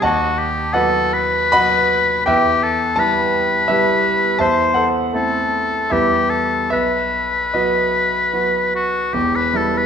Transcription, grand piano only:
0.02 D#2 D#5 F#5 A5
0.73 F#3 B3 F#4 B4 D#5 F#5
1.52 F#3 B3 F#4 D#5 F#5 B5
2.26 E2 B4 E5 G5
2.96 G3 B3 E4 A5
3.68 G3 B3 E4 G4 B4 E5
4.39 E2 C5 E5 A5
4.74 A4 C5 F#5
5.13 A3 C4 E4
5.90 E2 G3 B3 E4 G4 B4 E5
6.70 B1 B4 E5
7.54 F#3 B3 F#4 B4 D#5
8.33 F#3 B3 F#4
9.13 E1 E2
9.53 G3 B3 E4

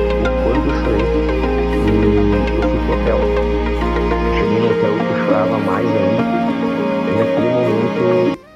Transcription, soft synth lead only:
Already playing: G#4
0.26 C5
0.85 A#4
1.29 G4
1.44 G#4
1.74 G#4
2.63 C5
3.22 G#4
4.11 A#4
5.00 C5
5.29 C#5
6.18 F5
6.48 C#5
7.37 D#5
7.67 C#5

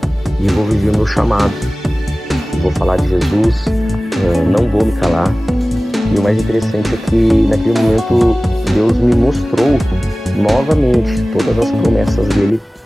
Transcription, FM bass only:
0.03 D2
0.26 D2
0.48 D2
0.71 D2
0.82 D2
0.94 D2
1.17 D3
1.39 D2
1.62 B1
1.85 D2
2.08 D2
2.30 D2
2.53 D2
2.64 D2
2.76 D2
2.98 D3
3.21 D2
3.44 B1
3.67 A1
3.89 A1
4.23 A1
4.46 A2
4.58 A1
4.80 A2
5.03 A1
5.26 A1
5.48 A1
5.71 A1
6.05 A1
6.28 A2
6.39 A1
6.62 A2
6.85 A1
7.08 A1
7.30 F#1
7.53 F#1
7.87 F#1
8.10 F#2
8.21 F#1
8.44 F#2
8.67 F#1
8.89 F#1
9.12 F#1
9.35 F#1
9.69 F#1
9.92 F#2
10.03 F#1
10.26 F#2
10.48 F#1
10.71 F#1
10.94 A1
11.17 A1
11.51 A1
11.73 A2
11.85 A1
12.08 A2
12.30 A1

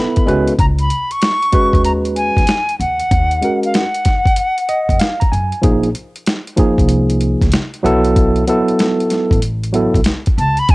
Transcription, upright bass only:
0.27 C#2
0.59 C#2
1.73 D#2
2.37 E2
2.80 D#2
3.11 D#2
4.89 F2
5.32 F#2
5.64 A#1
6.78 C2
7.41 C#2
7.84 B1
9.31 A1
9.94 B1
10.38 C#2
10.69 C#2

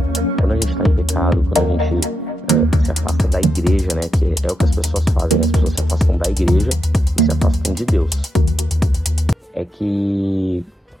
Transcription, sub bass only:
Already playing: D#2
0.51 D#2
0.62 C#2
0.85 D#2
1.21 D#2
1.56 D#2
2.62 D#2
3.08 D#2
3.43 D#2
4.26 D#2
4.37 C#2
4.60 D#2
4.96 D#2
5.31 D#2
5.78 D#2
6.24 A#1
6.36 C#2
6.48 D#2
6.83 D#2
7.18 D#2
8.01 D#2
8.12 C#2
8.35 D#2
8.71 D#2
9.06 D#2

